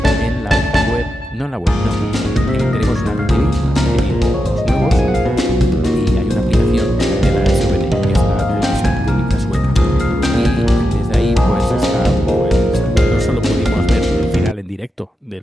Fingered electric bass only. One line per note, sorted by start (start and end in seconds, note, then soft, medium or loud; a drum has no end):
0.05 0.13 D2 loud
0.51 0.59 D2 medium
0.74 0.83 D2 loud
1.67 1.88 G#2 medium
2.01 2.12 G#2 medium
2.25 2.46 G#2 medium
2.47 2.68 C3 medium
2.83 2.93 G#2 medium
3.05 3.26 G#2 medium
3.29 3.50 C#2 medium
3.63 3.84 C#2 medium
3.86 3.97 A#2 medium
4.10 4.31 A#2 medium
4.33 muted fingered electric bass stroke soft
4.45 4.55 G#1 medium
4.68 4.89 C2 medium
4.91 5.12 B1 loud
5.25 5.36 B2 medium
5.49 5.70 B1 medium
5.72 5.93 D#2 medium
6.07 6.18 B1 medium
6.31 6.51 B1 medium
6.53 6.74 A#1 medium
6.88 7.09 A#1 medium
7.11 7.21 G2 medium
7.34 7.55 G2 medium
7.57 muted fingered electric bass stroke soft
7.69 7.79 F2 medium
7.92 8.13 G2 medium
8.15 8.36 G#1 medium
8.49 8.60 G#2 medium
8.73 8.93 G#1 medium
8.96 9.17 C2 medium
9.31 9.41 G#1 medium
9.53 9.74 C2 medium
9.76 9.97 C#2 loud
10.10 10.31 C#2 medium
10.33 10.44 A#2 medium
10.57 10.78 A#2 medium
10.80 muted fingered electric bass stroke soft
10.91 11.02 G#1 medium
11.14 11.35 A#2 medium
11.37 11.57 B1 loud
11.70 11.81 B2 loud
11.93 12.14 B1 medium
12.16 12.37 D#2 medium
12.51 12.62 B1 medium
12.73 12.94 A#1 medium
12.97 13.18 G#1 loud
13.31 13.52 G#1 medium
13.54 13.65 F2 medium
13.77 13.97 F2 medium
14.00 muted fingered electric bass stroke soft
14.11 14.21 D#2 medium
14.34 14.52 F2 medium